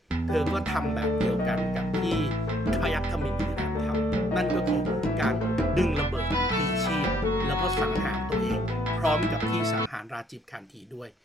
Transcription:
0.10 E2, high conga, high timbale
0.28 G3 G4 B4, high conga
0.46 high conga, high timbale, low timbale
0.65 D2 F#3 F#4 F#5, high conga, high timbale
0.84 A3 A4 D5, high conga
1.02 A3 A4 D5, high conga, high timbale
1.20 B1, high conga, high timbale, low timbale
1.39 D#3 D#4 D#5
1.57 D#3 D#4 D#5, high conga, high timbale
1.76 high conga, high timbale
1.93 F#3 F#4 A4, high conga, high timbale, low timbale
2.11 A1 E3 E4 E5, high conga
2.30 high conga, high timbale
2.47 A3 A4 C5, high conga, high timbale
2.66 E1 E3 E4 E5, high conga, low timbale
2.84 G3 G4 B4, high conga, high timbale
3.03 high conga, high timbale
3.21 G3 G4 B4, high conga
3.39 high conga, high timbale, low timbale
3.56 D2 F#3 F#4 F#5, high conga, high timbale
3.75 A3 A4 D5, high conga
3.93 A3 A4 D5, high conga, high timbale
4.12 B1, high conga, high timbale, low timbale
4.31 D#3 D#4 D#5
4.48 D#3 D#4 D#5, high conga, high timbale
4.67 high conga, high timbale
4.85 F#3 F#4 A4, high conga, low timbale
5.03 A1 E3 E4 E5, high conga
5.22 high conga, low timbale
5.40 A3 A4 C5, low timbale
5.58 E1 E3 E4 E5, low conga, low timbale
5.77 G3 G4 B4, low conga, low timbale
5.95 D3 D4, high conga, high timbale
6.13 E3 E4 E5, high conga
6.30 B3 B4, high conga, high timbale, low timbale
6.49 B1 A3 B3 A4 B4, high conga, high timbale
6.67 E4 E5, high conga
6.86 G3 B3 G4 B4, high conga, high timbale
7.04 F#1, high conga, high timbale, low timbale
7.22 F#3 A3 F#4 A4, high conga
7.40 F#3 F#4, high conga, high timbale
7.59 high conga, high timbale
7.77 A3 A4, high conga, high timbale, low timbale
7.95 C2 F#3 F#4, high conga
8.14 high conga, high timbale
8.32 B1 A3 A4, high conga, high timbale
8.50 A1, high conga, low timbale
8.68 B3 B4, high conga, high timbale
8.86 E3 E4, high conga, high timbale
9.04 E3 E4 E5, high conga
9.23 high conga, high timbale, low timbale
9.40 A2 A3 B3 A4 B4, high conga, high timbale
9.59 E4 E5, high conga
9.78 A3 B3 A4 B4, high conga, high timbale

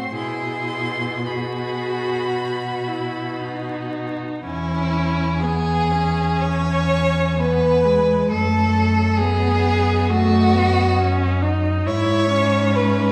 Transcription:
Already playing: A2 C4 F#4 C6
0.14 B2 E4 G#4 C6
1.25 F#4 G#4 B5
2.31 F#4
2.87 E4
3.40 D#4
4.44 E2 C#4 E4 G#5
5.40 B3 G#4
5.91 C#4
6.41 C#5
7.39 B3 B4
7.85 G#3
8.30 F#2 A3 A4 D#5
9.18 B3 G#4
10.10 A3 F#4
10.54 B3
10.99 C#4
11.42 D#4
11.86 G#2 E4 C#5 E5
12.32 C#4
12.76 B4 E5

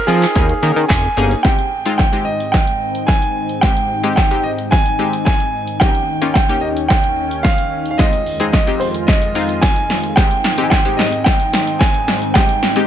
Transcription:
0.07 F3 C4 D#4 F4 G#4 A#4
0.22 clap, closed hi-hat
0.35 D#2 A#3 C#4 D#4 G#4, kick
0.49 closed hi-hat
0.63 D#3 A#3 C#4 D#4 A#4
0.76 D#3, closed hi-hat
0.89 F1 G#5, kick, clap
1.04 closed hi-hat
1.17 G1 A#3 C#4 D#4 G#4
1.31 closed hi-hat
1.43 G#2 D#3 G#3 C4 D#4 G4 G5, kick, snare
1.59 closed hi-hat
1.85 G#3 C4 D#4 F4, closed hi-hat
1.98 G5, kick, snare
2.12 G#3 C4 D#4 G4, closed hi-hat
2.25 D#5
2.40 closed hi-hat
2.52 G5, kick, snare
2.67 closed hi-hat
2.95 closed hi-hat
3.07 G#5, kick, snare
3.22 closed hi-hat
3.49 closed hi-hat
3.61 G#3 C4 D#4 G4 G5, kick, snare
3.77 closed hi-hat
4.03 G#3 C4 D#4 G4, closed hi-hat
4.16 G5, kick, snare
4.31 G#3 C4 D#4 G4, closed hi-hat
4.44 D#5
4.59 closed hi-hat
4.71 G#5, kick, snare
4.86 closed hi-hat
4.99 G#3 C4 D#4 G4
5.13 closed hi-hat
5.25 G#5, kick, snare
5.40 closed hi-hat
5.67 closed hi-hat
5.80 D#2 A#3 C#4 D#4 G4 G5, kick, snare
5.95 closed hi-hat
6.22 A#3 C#4 D#4 F4, closed hi-hat
6.34 G5, kick, snare
6.49 A#3 C#4 D#4 G4, closed hi-hat
6.61 D#5
6.77 closed hi-hat
6.88 G5, kick, snare
7.04 closed hi-hat
7.31 closed hi-hat
7.43 F5, kick, snare
7.58 closed hi-hat
7.86 closed hi-hat
7.91 F5
7.98 F2 G#3 C4 D#4 F4 D#5, kick, snare, shaker
8.13 closed hi-hat, shaker
8.26 open hi-hat, shaker
8.40 G#3 C4 D#4 G#4, closed hi-hat, shaker
8.52 D#5, kick, snare, shaker
8.67 G#3 C4 D#4 G4, closed hi-hat, shaker
8.80 C5, open hi-hat, shaker
8.94 closed hi-hat, shaker
9.07 D#5, kick, snare, shaker
9.22 closed hi-hat, shaker
9.35 G#3 C4 D#4 F4, open hi-hat, shaker
9.49 closed hi-hat, shaker
9.61 G#5, kick, snare, shaker
9.76 closed hi-hat, shaker
9.90 snare, open hi-hat, shaker
10.03 closed hi-hat, shaker
10.16 G#2 G#3 C4 D#4 G4 G5, kick, snare, shaker
10.31 closed hi-hat, shaker
10.44 snare, open hi-hat, shaker
10.58 G#3 C4 D#4 G4, closed hi-hat, shaker
10.63 G#5
10.70 G5, kick, snare, shaker
10.85 G#3 C4 D#4 G4, closed hi-hat, shaker
10.97 D#5, snare, open hi-hat, shaker
11.12 closed hi-hat, shaker
11.24 G5, kick, snare, shaker
11.40 closed hi-hat, shaker
11.53 snare, open hi-hat, shaker
11.67 closed hi-hat, shaker
11.79 G#5, kick, snare, shaker
11.94 closed hi-hat, shaker
12.08 snare, open hi-hat, shaker
12.22 closed hi-hat, shaker
12.34 G#3 C4 D#4 G4 G5, kick, snare, shaker
12.49 closed hi-hat, shaker
12.63 snare, open hi-hat, shaker
12.76 G#3 C4 D#4 G4, closed hi-hat, shaker

